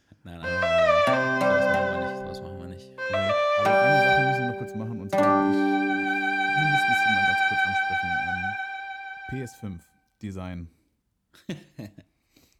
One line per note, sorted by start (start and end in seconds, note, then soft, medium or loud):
0.44 0.64 C5 medium
0.62 0.80 E5 medium
0.78 1.15 D5 medium
1.07 2.98 C3 soft
1.13 2.06 C5 medium
1.41 2.67 G3 soft
1.74 3.00 C4 soft
2.99 3.15 C5 medium
3.14 3.31 E5 medium
3.29 3.67 D5 medium
3.65 5.11 G3 soft
3.65 4.40 G5 medium
5.13 11.19 G3 soft
5.18 9.94 D4 soft
5.23 9.34 G4 soft
5.23 9.32 G5 medium